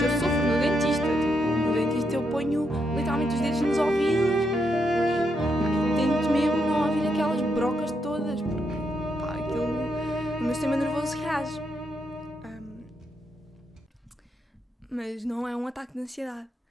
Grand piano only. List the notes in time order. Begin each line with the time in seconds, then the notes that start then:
Already playing: A#1 G3 A#3
0.00 C4
0.21 D#2
0.41 G3
0.62 A#3
0.82 G3
1.02 A#3
1.23 G3
1.43 A#2
1.65 G3
1.85 A#3
2.06 G3
2.26 A#3
2.48 G3
2.70 D#2
2.92 G3
3.16 A#3
3.40 D#4
3.63 A#3
3.86 G3
4.08 A#2
4.29 G3
4.51 A#3
4.73 D#4
4.95 A#3
5.16 G3
5.39 D#2
5.60 G#3
5.83 B3
6.05 D#4
6.29 B3
6.53 G#3
6.77 D#3
7.04 G#3
7.31 B3
7.58 D#4
7.88 B3
8.18 G#3
8.45 D#1 A#1
9.47 G4 A#4 D#5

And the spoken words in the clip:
Eu sofro no dentista. Tipo, no dentista eu ponho literalmente os dedos nos ouvidos e, pá, e tento mesmo não ouvir aquelas brocas todas, porque pá, aquilo, o meu sistema nervoso reage. Um, mas não é um ataque de ansiedade.